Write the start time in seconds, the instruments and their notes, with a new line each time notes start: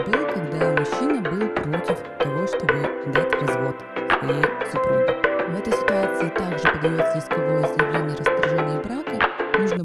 Already playing: fingered electric bass D2, ambient pad D3 C4 F4
0.13 tine electric piano C4 D4 F4 A4, kalimba A4 C5, soft synth lead D5, finger snap, cross-stick, low bongo, shaker
0.28 kick, high bongo, shaker
0.46 shaker
0.60 fingered electric bass C2, tine electric piano C4 D4 F4 A4, kalimba F4 A4, soft synth lead C5, high bongo
0.77 soft synth lead A4, finger snap, cross-stick, shaker
0.92 tine electric piano C4 D4 F4 A4, kick, low conga, shaker
1.09 kalimba E4 G4, shaker
1.24 kalimba F4 A4, mid tom, shaker
1.41 tine electric piano C4 D4 F4 A4, mid tom, low bongo, shaker
1.56 fingered electric bass C2, kick, high tom, high bongo, shaker
1.72 tine electric piano C4 D4 F4 A4, kalimba A4 C5, mid tom, shaker
1.88 fingered electric bass D2, kalimba B4 D5, mid tom, low bongo, low conga
2.05 floor tom, shaker
2.20 fingered electric bass C2, ambient pad G3 C4 E4, tine electric piano C4 E4 G4 C5, kalimba G4 B4, soft synth lead C5, kick, low conga, shaker
2.37 shaker
2.51 kalimba B4 D5, shaker
2.68 fingered electric bass D2, tine electric piano C4 E4 G4 B4, soft synth lead B4, finger snap, cross-stick, shaker
2.84 kalimba G4 C5, kick, high bongo, shaker
3.01 shaker
3.15 fingered electric bass C2, tine electric piano C4 E4 G4 B4, kalimba G4 B4, soft synth lead C5, finger snap, cross-stick, high bongo, low bongo
3.33 kalimba F4 A4, soft synth lead C5, finger snap, cross-stick, shaker
3.48 fingered electric bass B1, tine electric piano C4 E4 G4 B4, kalimba E4 G4, kick, low conga, shaker
3.64 shaker
3.96 fingered electric bass C2, tine electric piano C4 E4 G4 B4, low bongo, shaker
4.11 kick, clap, high bongo, shaker
4.27 tine electric piano C4 E4 G4 B4, kalimba G4 B4, shaker
4.43 fingered electric bass B1, soft synth lead B4, finger snap, cross-stick, low bongo, low conga, shaker
4.60 kalimba A4 C5, shaker
4.76 fingered electric bass C2, soft synth lead C5, kick, low conga, shaker
4.92 shaker
5.07 kalimba B4 D5, shaker
5.24 tine electric piano C4 E4 G4 B4, kalimba A4 C5, soft synth lead D5, finger snap, cross-stick, shaker
5.39 kick, high bongo, shaker
5.56 shaker
5.71 fingered electric bass B1, tine electric piano C4 E4 G4 B4, kalimba G4 B4, soft synth lead C5, high bongo, low bongo
5.88 soft synth lead D5, finger snap, cross-stick, shaker
6.03 tine electric piano C4 E4 G4 B4, kick, low conga, shaker
6.19 kalimba E4 G4, shaker
6.36 kalimba F4 A4
6.51 tine electric piano C4 E4 G4 B4, low bongo, shaker
6.67 fingered electric bass B1, finger snap, kick, cross-stick, clap, high bongo, shaker
6.83 tine electric piano C4 E4 G4 B4, kalimba G4 B4, shaker
6.98 fingered electric bass C2, kalimba A4 C5, soft synth lead E5, low bongo, low conga, shaker
7.15 shaker
7.31 fingered electric bass D2, ambient pad D3 C4 F4, tine electric piano C4 D4 F4 A4, kalimba A4 C5, soft synth lead C5, kick, low conga, shaker
7.48 shaker
7.62 kalimba C5 E5, shaker
7.79 fingered electric bass E2, tine electric piano C4 D4 F4 A4, soft synth lead A4, finger snap, cross-stick, shaker
7.94 kalimba A4 D5, kick, high bongo, shaker
8.12 shaker
8.26 fingered electric bass D2, tine electric piano C4 D4 F4 A4, kalimba A4 C5, soft synth lead C5, finger snap, cross-stick, high bongo, low bongo
8.43 kalimba F4 A4, soft synth lead C5, finger snap, cross-stick, shaker
8.58 fingered electric bass C2, tine electric piano C4 D4 F4 A4, kalimba D4 G4, kick, low conga, shaker
8.75 shaker
9.07 fingered electric bass D2, tine electric piano C4 D4 F4 A4, low bongo, shaker
9.22 kick, clap, high bongo, shaker
9.38 tine electric piano C4 D4 F4 A4, kalimba F4 A4, shaker
9.54 fingered electric bass C2, soft synth lead A4, finger snap, cross-stick, low bongo, low conga, shaker
9.71 kalimba A4 C5, shaker